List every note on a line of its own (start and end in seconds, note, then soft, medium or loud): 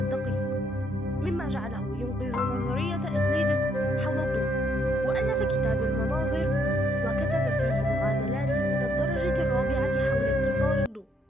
0.00 10.86 C2 medium
0.00 10.86 G2 medium
0.00 0.57 C5 medium
2.34 10.86 C6 medium
2.38 10.86 E6 soft
3.14 3.70 D5 medium
3.74 6.54 C5 medium
6.52 7.32 D5 medium
7.31 7.49 E5 medium
7.48 7.61 D5 medium
7.59 7.72 C5 medium
7.70 7.82 E5 medium
7.83 8.17 E5 medium
8.48 9.17 D5 medium
9.16 10.12 C5 medium
10.12 10.38 C#5 medium
10.38 10.66 C5 medium
10.66 10.86 C#5 medium